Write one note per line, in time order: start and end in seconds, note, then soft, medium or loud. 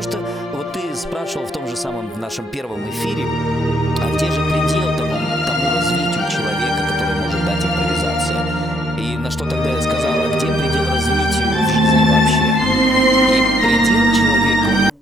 0.00 2.51 F3 soft
0.00 2.47 F4 soft
0.00 0.19 A#4 soft
0.00 2.08 D5 medium
0.19 0.80 F4 soft
0.84 1.48 G4 soft
1.48 2.11 F4 soft
2.10 2.72 G#4 soft
2.71 6.17 D#2 soft
2.71 3.95 A#2 medium
2.71 5.09 D#4 medium
2.71 5.09 G4 medium
2.71 3.95 A#4 medium
2.71 3.95 A#5 medium
3.98 5.13 D#3 medium
3.98 5.11 D#5 medium
3.98 5.13 D#6 medium
5.12 6.21 F3 medium
5.12 9.41 D4 medium
5.12 9.41 A#4 medium
5.12 6.21 F5 medium
5.12 6.20 F6 medium
6.21 11.50 D#2 medium
6.21 7.31 G3 medium
6.21 7.28 G5 medium
6.21 7.31 G6 medium
7.30 8.88 F3 medium
7.30 8.88 F5 medium
7.30 8.89 F6 medium
9.45 10.46 D#3 medium
9.45 11.50 A#3 medium
9.45 11.50 G4 medium
9.45 10.46 D#5 medium
9.45 10.45 D#6 medium
10.49 11.54 G3 medium
10.49 11.55 G5 medium
10.49 11.54 G6 medium
11.54 12.56 D#2 medium
11.54 12.58 A3 medium
11.54 12.54 C4 medium
11.54 12.54 F#4 medium
11.54 12.56 A5 medium
11.54 12.58 A6 loud
12.57 14.90 G1 medium
12.57 14.90 A#3 medium
12.57 13.61 C4 loud
12.57 14.90 D#4 medium
12.57 13.61 C6 loud
12.57 13.59 C7 loud
13.61 14.62 A#3 medium
13.61 14.65 A#5 medium
13.61 14.64 A#6 loud
14.63 14.90 G3 medium
14.63 14.90 G5 medium
14.63 14.90 G6 loud